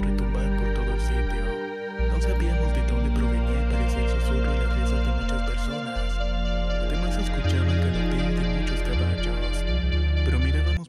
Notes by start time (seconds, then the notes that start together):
Already playing: G3 D4 A#4 G5
0.00 G1
0.99 A#1
1.24 F1
1.98 A#1 A#3 D5
2.64 F5
2.88 C5
3.97 A#1
5.21 F1
5.95 F1 F3
6.35 G#4
6.45 D#4
7.44 F2
7.93 F1
8.92 F2
9.17 F1
9.67 C2
9.82 C2
9.91 D2 D3
10.10 D4
10.51 A4